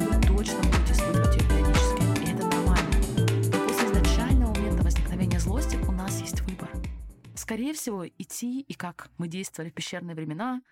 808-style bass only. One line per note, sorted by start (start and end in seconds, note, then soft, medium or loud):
0.12 0.21 A1 medium
0.23 0.36 A1 loud
0.63 0.72 A1 medium
0.89 0.97 G1 medium
1.14 1.47 A2 loud
1.50 1.63 A1 loud
1.65 1.73 G1 medium
2.00 2.13 A2 medium
2.66 2.75 A1 medium
2.92 3.01 G1 medium
3.18 3.51 A2 loud
3.94 4.03 A1 medium
4.04 4.17 A1 medium
4.30 4.42 A1 loud
4.70 4.79 A1 medium
4.96 5.04 G1 medium
5.21 5.54 A2 medium
5.57 5.70 A1 loud
5.72 5.81 G1 medium
6.08 6.20 A2 medium
6.74 6.82 A1 medium
6.99 7.08 G1 medium
7.25 7.58 A2 loud
8.26 8.35 A1 medium